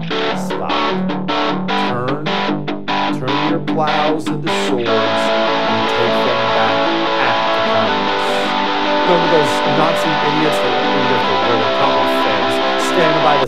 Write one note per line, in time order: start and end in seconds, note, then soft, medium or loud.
0.11 0.29 D3 medium
0.11 0.29 F#3 medium
0.11 0.30 A3 loud
0.30 0.48 D3 medium
0.30 0.48 F#3 medium
0.50 0.68 D3 medium
0.50 0.68 F#3 medium
0.69 0.88 D3 medium
0.69 0.89 F#3 medium
0.69 0.89 A3 loud
0.89 1.07 D3 medium
0.89 1.08 F#3 medium
1.09 1.27 D3 medium
1.09 1.27 F#3 medium
1.28 1.48 D3 medium
1.28 1.48 F#3 medium
1.28 1.48 A3 loud
1.49 1.67 D3 medium
1.49 1.67 F#3 medium
1.68 1.86 G2 loud
1.68 1.87 D3 loud
1.68 1.88 G3 loud
1.88 2.06 G2 medium
1.88 2.07 D3 medium
2.09 2.25 G2 medium
2.09 2.26 D3 medium
2.27 2.46 G2 medium
2.27 2.47 D3 loud
2.27 2.47 G3 loud
2.48 2.66 G2 medium
2.48 2.66 D3 medium
2.68 2.86 G2 medium
2.68 2.86 D3 medium
2.88 3.07 G2 medium
2.88 3.07 D3 loud
2.88 3.08 G3 medium
3.09 3.27 G2 medium
3.09 3.27 D3 medium
3.28 3.47 G2 loud
3.28 3.47 D3 loud
3.28 3.47 G3 medium
3.48 3.66 G2 medium
3.48 3.66 D3 medium
3.68 3.86 G2 medium
3.68 3.86 D3 medium
3.87 4.06 G2 loud
3.87 4.06 D3 medium
3.87 4.07 G3 loud
4.07 4.25 G2 medium
4.07 4.26 D3 medium
4.26 4.45 G2 medium
4.26 4.45 D3 medium
4.47 4.66 G2 medium
4.47 4.67 D3 loud
4.47 4.67 G3 loud
4.68 4.86 G2 medium
4.68 4.86 D3 medium
4.87 5.06 A2 loud
4.87 5.06 E3 loud
4.87 5.07 A3 loud
4.87 5.08 C#4 loud
4.87 5.08 E4 loud
5.06 5.26 A2 medium
5.06 5.27 E3 medium
5.06 5.27 A3 medium
5.06 5.29 C#4 loud
5.06 5.29 E4 medium
5.27 5.46 A2 medium
5.27 5.46 E3 medium
5.27 5.47 A3 medium
5.27 5.47 C#4 medium
5.27 5.47 E4 loud
5.47 5.66 A2 loud
5.47 5.66 E3 loud
5.47 5.67 A3 loud
5.47 5.67 C#4 loud
5.47 5.68 E4 loud
5.67 5.85 A2 medium
5.67 5.86 E3 medium
5.67 5.86 A3 medium
5.67 5.87 C#4 loud
5.67 5.87 E4 loud
5.86 6.05 A2 medium
5.86 6.06 E3 medium
5.86 6.06 A3 medium
5.86 6.07 C#4 medium
5.86 6.08 E4 loud
6.07 6.25 A2 medium
6.07 6.26 E3 loud
6.07 6.26 A3 loud
6.07 6.27 C#4 loud
6.07 6.28 E4 loud
6.27 6.46 A2 medium
6.27 6.46 E3 medium
6.27 6.47 A3 medium
6.27 6.48 C#4 loud
6.27 6.48 E4 medium
6.47 6.66 A2 loud
6.47 6.67 E3 loud
6.47 6.67 A3 loud
6.47 6.67 C#4 loud
6.47 6.68 E4 loud
6.67 6.84 A2 medium
6.67 6.85 E3 medium
6.67 6.85 A3 medium
6.67 6.86 C#4 medium
6.67 6.86 E4 loud
6.85 7.05 A2 medium
6.85 7.05 E3 medium
6.85 7.05 A3 medium
6.85 7.06 C#4 loud
6.85 7.06 E4 medium
7.06 7.25 A2 loud
7.06 7.25 E3 loud
7.06 7.26 A3 loud
7.06 7.27 C#4 loud
7.06 7.27 E4 loud
7.26 7.45 A2 medium
7.26 7.46 E3 medium
7.26 7.46 A3 medium
7.26 7.47 C#4 loud
7.26 7.47 E4 loud
7.46 7.64 A2 medium
7.46 7.65 E3 loud
7.46 7.65 A3 loud
7.46 7.66 C#4 medium
7.46 7.67 E4 loud
7.65 7.84 A2 loud
7.65 7.85 E3 loud
7.65 7.85 A3 loud
7.65 7.85 C#4 loud
7.65 7.86 E4 loud
7.86 8.07 G2 medium
7.86 8.06 D3 loud
7.86 8.08 G3 loud
7.86 8.09 B3 loud
7.86 8.09 D4 loud
8.07 8.27 G2 loud
8.07 8.26 D3 loud
8.07 8.28 G3 loud
8.07 8.28 B3 loud
8.07 8.29 D4 loud
8.27 8.45 G2 medium
8.27 8.45 D3 medium
8.27 8.46 G3 loud
8.27 8.47 B3 loud
8.27 8.47 D4 loud
8.45 8.65 G2 medium
8.45 8.65 D3 medium
8.45 8.67 G3 medium
8.45 8.67 B3 loud
8.45 8.67 D4 medium
8.66 8.83 G2 loud
8.66 8.84 D3 loud
8.66 8.86 G3 loud
8.66 8.85 B3 loud
8.66 8.86 D4 loud
8.85 9.04 G2 medium
8.85 9.04 D3 loud
8.85 9.06 G3 loud
8.85 9.06 B3 medium
8.85 9.06 D4 loud
9.05 9.23 G2 medium
9.05 9.24 D3 medium
9.05 9.25 G3 medium
9.05 9.24 B3 loud
9.05 9.26 D4 loud
9.24 9.43 G2 loud
9.24 9.45 D3 loud
9.24 9.45 G3 loud
9.24 9.45 B3 loud
9.24 9.46 D4 loud
9.44 9.63 G2 medium
9.44 9.63 D3 loud
9.44 9.65 G3 medium
9.44 9.65 B3 medium
9.44 9.65 D4 loud
9.64 9.82 G2 loud
9.64 9.83 D3 loud
9.64 9.84 G3 loud
9.64 9.84 B3 loud
9.64 9.84 D4 loud
9.83 10.03 G2 medium
9.83 10.04 D3 medium
9.83 10.04 G3 medium
9.83 10.04 B3 loud
9.83 10.05 D4 loud
10.04 10.23 G2 medium
10.04 10.24 D3 medium
10.04 10.25 G3 medium
10.04 10.25 B3 medium
10.04 10.25 D4 medium
10.24 10.42 G2 loud
10.24 10.44 D3 loud
10.24 10.45 G3 loud
10.24 10.44 B3 loud
10.24 10.45 D4 loud
10.43 10.63 G2 medium
10.43 10.63 D3 medium
10.43 10.65 G3 loud
10.43 10.65 B3 loud
10.43 10.65 D4 loud
10.64 10.82 G2 medium
10.64 10.82 D3 medium
10.64 10.84 G3 medium
10.64 10.84 B3 loud
10.64 10.84 D4 medium
10.83 11.02 G2 loud
10.83 11.03 D3 loud
10.83 11.04 G3 loud
10.83 11.04 B3 loud
10.83 11.04 D4 loud
11.03 11.22 G2 medium
11.03 11.22 D3 medium
11.03 11.23 G3 medium
11.03 11.23 B3 medium
11.03 11.23 D4 loud
11.23 11.43 C3 loud
11.23 11.43 G3 loud
11.23 11.43 C4 loud
11.23 11.44 E4 loud
11.43 11.61 C3 medium
11.43 11.63 G3 medium
11.43 11.63 C4 loud
11.43 11.63 E4 loud
11.62 11.82 C3 medium
11.62 11.82 G3 loud
11.62 11.83 C4 medium
11.62 11.84 E4 loud
11.82 12.01 C3 medium
11.82 12.01 G3 loud
11.82 12.02 C4 loud
11.82 12.02 E4 loud
12.02 12.21 C3 medium
12.02 12.21 G3 medium
12.02 12.22 C4 medium
12.02 12.22 E4 loud
12.22 12.42 C3 medium
12.22 12.43 G3 medium
12.22 12.43 C4 loud
12.22 12.43 E4 medium
12.43 12.61 C3 loud
12.43 12.62 G3 loud
12.43 12.62 C4 loud
12.43 12.63 E4 loud
12.62 12.80 C3 medium
12.62 12.81 G3 medium
12.62 12.81 C4 loud
12.62 12.82 E4 loud
12.82 13.00 C3 loud
12.82 13.00 G3 loud
12.82 13.02 C4 loud
12.82 13.01 E4 loud
13.01 13.19 C3 medium
13.01 13.20 G3 medium
13.01 13.21 C4 medium
13.01 13.21 E4 loud
13.21 13.39 C3 medium
13.21 13.40 G3 loud
13.21 13.40 C4 medium
13.21 13.40 E4 loud
13.40 13.44 C3 loud
13.40 13.44 G3 loud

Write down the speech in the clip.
Stop. Turn, turn your plows into swords and take them back at the communists. Remember those Nazi idiots, or even if they were, they're probably feds, standing by the